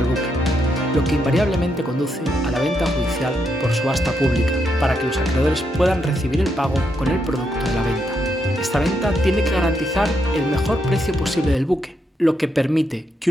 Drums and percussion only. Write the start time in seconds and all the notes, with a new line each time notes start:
0.04 closed hi-hat
0.16 closed hi-hat, tambourine
0.35 closed hi-hat
0.46 snare, clap, closed hi-hat, tambourine
0.64 closed hi-hat
0.76 closed hi-hat, tambourine
0.94 kick, closed hi-hat
1.06 kick, closed hi-hat, tambourine
1.24 closed hi-hat
1.36 kick, snare, closed hi-hat, tambourine
1.54 kick, closed hi-hat
2.26 kick, closed hi-hat, crash
2.45 closed hi-hat
2.56 closed hi-hat
2.74 closed hi-hat
2.86 snare, clap, closed hi-hat
3.04 closed hi-hat
3.16 open hi-hat
3.34 closed hi-hat
3.46 closed hi-hat
3.64 closed hi-hat
3.76 closed hi-hat
3.94 kick, closed hi-hat
4.06 snare, clap, closed hi-hat
4.24 kick, closed hi-hat
4.36 kick, open hi-hat
4.54 closed hi-hat
4.66 closed hi-hat
4.84 closed hi-hat
4.96 closed hi-hat
5.14 closed hi-hat
5.26 snare, clap, closed hi-hat
5.44 closed hi-hat
5.56 open hi-hat
5.74 kick, closed hi-hat
5.86 kick, closed hi-hat
6.04 closed hi-hat
6.16 kick, closed hi-hat
6.34 kick, closed hi-hat
6.46 snare, clap, closed hi-hat
6.64 kick, closed hi-hat
6.76 kick, open hi-hat
6.94 closed hi-hat
7.06 kick, closed hi-hat
7.24 closed hi-hat
7.36 closed hi-hat
7.54 closed hi-hat
7.66 snare, clap, closed hi-hat
7.84 closed hi-hat
7.96 open hi-hat
8.13 closed hi-hat
8.26 closed hi-hat
8.44 closed hi-hat
8.56 closed hi-hat
8.74 kick, closed hi-hat
8.86 snare, clap, closed hi-hat
9.04 kick, closed hi-hat
9.15 kick, open hi-hat
9.34 closed hi-hat
9.46 closed hi-hat
9.64 closed hi-hat
9.75 closed hi-hat
9.94 closed hi-hat
10.06 snare, clap, closed hi-hat
10.24 closed hi-hat
10.36 closed hi-hat
10.53 kick, closed hi-hat
10.66 kick, closed hi-hat
10.84 closed hi-hat
10.96 kick, snare, closed hi-hat
11.14 kick, closed hi-hat
11.26 snare, clap, closed hi-hat
11.44 kick, closed hi-hat